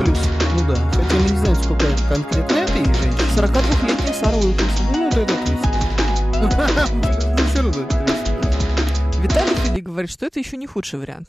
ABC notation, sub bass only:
X:1
M:4/4
L:1/16
Q:"Swing 16ths" 1/4=172
K:G#m
V:1 name="Sub bass" clef=bass
D,,8 D,,2 A,,, D,,4- D,, | A,,,8 z6 ^E,,, z | A,,,8- A,,,2 D,, z4 z | G,,,8 z6 D,, z |
G,,,8 G,,,2 D,,, G,,,4- G,,, | C,,8 z6 G,,, z | C,,8 C,,2 z4 B,,, z |]